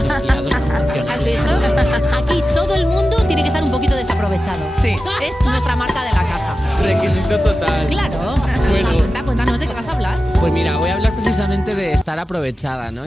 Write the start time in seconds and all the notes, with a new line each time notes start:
Already playing: F#1 F#3 A3 C#4 E4 F#4 C#5
0.08 closed hi-hat
0.29 kick, closed hi-hat
0.46 C#5, closed hi-hat
0.50 C2 D#3 A#3 C4 D4 G4 D5, cross-stick
0.75 closed hi-hat
0.95 closed hi-hat
1.20 C2, closed hi-hat
1.38 B1 C#3 D3 A3 B3, closed hi-hat
1.42 F#4
1.64 cross-stick
1.82 B1, kick, closed hi-hat
2.10 closed hi-hat
2.29 cross-stick, closed hi-hat
2.75 B1 E5, closed hi-hat
2.99 closed hi-hat
3.18 E2 G3 A3 B3 D4 F#4 F#5, kick, closed hi-hat
3.28 G4
3.42 closed hi-hat
3.66 closed hi-hat
3.88 kick, closed hi-hat
4.04 F#5, closed hi-hat
4.10 E2 G5, cross-stick
4.54 closed hi-hat
4.78 F#2, kick, closed hi-hat
4.94 C#6, closed hi-hat
5.00 B5
5.23 cross-stick, closed hi-hat
5.41 D2, kick, closed hi-hat
5.69 A5, closed hi-hat
5.88 muted fingered electric bass stroke, cross-stick, closed hi-hat
6.13 E2, kick
6.33 G5, closed hi-hat
6.57 C#2, closed hi-hat
6.76 F#2 C#3 F#3 A3 E4 F4 E5, closed hi-hat
6.85 F#4
7.24 D5, closed hi-hat
7.46 kick, closed hi-hat
7.66 C2 D#3 A#3 C4 D4 G4, cross-stick, closed hi-hat
8.13 closed hi-hat
8.36 C2, kick, closed hi-hat
8.55 B1 D3 A3 B3 C#4 F#4, closed hi-hat
8.81 B1, closed hi-hat
8.99 kick, closed hi-hat
9.27 B1, closed hi-hat
9.46 C#2, cross-stick, closed hi-hat
9.92 B1 F#5, closed hi-hat
10.16 closed hi-hat
10.34 E2 G3 A3 B3 D4 F#4 A5, kick, closed hi-hat
10.60 closed hi-hat
10.83 closed hi-hat
11.04 kick, closed hi-hat
11.24 D2 F#5, cross-stick, closed hi-hat
11.71 closed hi-hat
11.94 E2, kick, closed hi-hat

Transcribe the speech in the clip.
empleados tan ¿Has funcionales? visto? Aquí todo el mundo tiene que estar un poquito desaprovechado. Sí. Es nuestra marca de la casa. Requisito total. Claro. Bueno. Cuéntanos de qué vas a hablar. Pues mira, voy a hablar precisamente de estar aprovechada, ¿no?